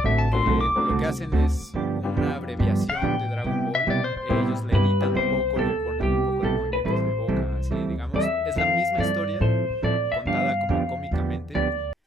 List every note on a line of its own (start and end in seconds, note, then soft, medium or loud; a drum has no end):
0.04 0.45 A1 medium
0.04 0.27 D3 medium
0.04 0.27 A3 medium
0.04 0.27 C4 medium
0.04 0.27 F#4 medium
0.04 0.27 A4 medium
0.04 0.19 E5 loud
0.18 0.32 A5 medium
0.32 0.45 F#3 medium
0.32 0.45 A3 medium
0.32 0.46 C4 medium
0.32 0.46 D4 medium
0.32 0.46 F#4 medium
0.32 0.60 C6 loud
0.46 0.73 B1 medium
0.46 0.58 D3 medium
0.46 0.59 A3 medium
0.46 0.59 C4 medium
0.46 0.59 F#4 medium
0.46 0.59 A4 medium
0.61 1.85 D6 loud
0.75 0.88 F#3 medium
0.75 0.88 A3 medium
0.75 0.88 C4 medium
0.75 0.89 D4 medium
0.75 0.89 F#4 medium
0.75 muted upright bass stroke soft
0.89 1.31 C2 medium
0.89 1.12 D3 medium
0.89 1.12 A3 medium
0.89 1.12 C4 medium
0.89 1.12 F#4 medium
0.89 1.13 A4 medium
1.32 1.58 D2 loud
1.32 1.44 D3 medium
1.32 1.44 A3 medium
1.32 1.45 C4 medium
1.32 1.45 F#4 medium
1.32 1.45 A4 medium
1.60 muted upright bass stroke soft
1.74 2.15 G2 medium
1.74 1.97 D3 medium
1.74 1.98 F3 medium
1.74 1.98 B3 medium
1.74 1.98 D4 medium
1.74 1.98 G4 medium
2.03 2.57 G3 medium
2.03 2.57 B3 medium
2.03 2.58 D4 medium
2.03 2.57 F4 medium
2.03 2.58 G4 medium
2.16 2.58 F2 loud
2.16 2.29 D3 medium
2.16 2.29 F3 medium
2.16 2.29 B3 medium
2.16 2.29 D4 medium
2.16 2.30 G4 medium
2.59 2.86 G2 medium
2.59 2.82 D3 medium
2.59 2.82 F3 medium
2.59 2.82 B3 medium
2.59 2.82 D4 medium
2.59 2.83 G4 medium
2.88 3.71 G5 loud
2.88 muted upright bass stroke soft
3.02 3.43 A2 loud
3.02 3.14 D3 medium
3.02 3.14 F3 medium
3.02 3.15 B3 medium
3.02 3.15 D4 medium
3.02 3.15 G4 medium
3.44 3.86 C3 medium
3.44 3.68 C3 medium
3.44 3.68 G3 medium
3.44 3.68 B3 medium
3.44 3.68 E4 medium
3.44 3.69 G4 medium
3.75 3.88 E5 loud
3.87 4.14 B2 loud
3.87 3.99 C3 medium
3.87 3.99 G3 medium
3.87 3.99 B3 medium
3.87 4.00 E4 medium
3.87 4.00 G4 medium
3.87 4.03 D5 loud
4.04 4.16 C5 loud
4.16 4.40 C5 loud
4.16 muted upright bass stroke soft
4.29 4.71 A2 medium
4.29 4.52 C3 medium
4.29 4.55 G3 medium
4.29 4.52 G3 medium
4.29 4.55 B3 medium
4.29 4.53 B3 medium
4.29 4.56 C4 medium
4.29 4.53 E4 medium
4.29 4.56 E4 medium
4.29 4.53 G4 medium
4.29 4.56 G4 medium
4.71 5.14 G2 loud
4.71 4.84 C3 medium
4.71 4.84 G3 medium
4.71 4.84 B3 medium
4.71 4.84 E4 medium
4.71 4.85 G4 medium
4.71 5.16 B4 loud
5.00 5.13 G3 medium
5.00 5.14 B3 medium
5.00 5.14 C4 medium
5.00 5.14 E4 medium
5.00 5.14 G4 medium
5.14 5.56 C2 medium
5.14 5.37 C3 medium
5.14 5.38 G3 medium
5.14 5.38 B3 medium
5.14 5.38 E4 medium
5.14 5.38 G4 medium
5.14 5.60 C5 loud
5.56 5.99 D2 medium
5.56 5.69 C3 medium
5.56 5.69 G3 medium
5.56 5.69 B3 medium
5.56 5.69 E4 medium
5.56 5.69 G4 medium
5.56 5.98 A4 medium
6.00 6.42 C2 medium
6.00 6.23 C3 medium
6.00 6.23 G3 medium
6.00 6.23 B3 medium
6.00 6.23 E4 medium
6.00 6.23 G4 medium
6.00 6.44 G4 medium
6.42 6.84 B1 medium
6.42 6.55 C3 medium
6.42 6.55 G3 medium
6.42 6.55 B3 medium
6.42 6.55 E4 medium
6.42 6.55 G4 medium
6.42 6.73 A4 medium
6.73 6.78 B4 medium
6.85 7.27 A1 medium
6.85 7.08 E3 medium
6.85 7.08 G3 medium
6.85 7.08 C4 medium
6.85 7.08 E4 medium
6.85 7.08 A4 medium
6.85 7.67 C5 medium
7.28 7.70 C2 medium
7.28 7.40 E3 medium
7.28 7.40 G3 medium
7.28 7.41 C4 medium
7.28 7.41 E4 medium
7.28 7.41 A4 medium
7.71 8.13 D2 medium
7.71 7.94 E3 medium
7.71 7.94 G3 medium
7.71 7.94 C4 medium
7.71 7.94 E4 medium
7.71 7.94 A4 medium
8.13 8.55 E2 medium
8.13 8.26 E3 medium
8.13 8.26 G3 medium
8.13 8.26 C4 medium
8.13 8.26 E4 medium
8.13 8.26 A4 medium
8.13 8.58 E5 medium
8.56 8.97 F2 medium
8.56 8.79 F3 medium
8.56 8.79 C4 medium
8.56 8.79 E4 medium
8.56 8.80 A4 medium
8.56 9.01 F5 loud
8.97 9.40 G2 medium
8.97 9.10 F3 medium
8.97 9.10 C4 medium
8.97 9.10 E4 medium
8.97 9.11 A4 medium
8.97 9.39 D5 medium
9.40 9.68 A2 medium
9.40 9.64 F3 medium
9.40 9.64 C4 medium
9.40 9.64 E4 medium
9.40 9.64 A4 medium
9.40 9.84 C5 medium
9.69 muted upright bass stroke soft
9.82 10.10 A2 medium
9.82 9.96 F3 medium
9.82 9.96 C4 medium
9.82 9.96 E4 medium
9.82 9.96 A4 medium
9.82 10.14 D5 medium
10.12 10.17 E5 medium
10.12 muted upright bass stroke soft
10.25 10.68 G2 medium
10.25 10.50 D3 medium
10.25 10.50 F3 medium
10.25 10.50 B3 medium
10.25 10.50 D4 medium
10.25 10.50 G4 medium
10.25 11.08 F5 medium
10.69 11.11 F2 medium
10.69 10.81 D3 medium
10.69 10.82 F3 medium
10.69 10.82 B3 medium
10.69 10.82 D4 medium
10.69 10.82 G4 medium
11.11 11.53 E2 medium
11.11 11.35 D3 medium
11.11 11.35 F3 medium
11.11 11.36 B3 medium
11.11 11.36 D4 medium
11.11 11.36 G4 medium
11.54 11.93 D2 medium
11.54 11.67 D3 medium
11.54 11.67 F3 medium
11.54 11.67 B3 medium
11.54 11.67 D4 medium
11.54 11.67 G4 medium
11.54 11.93 D5 medium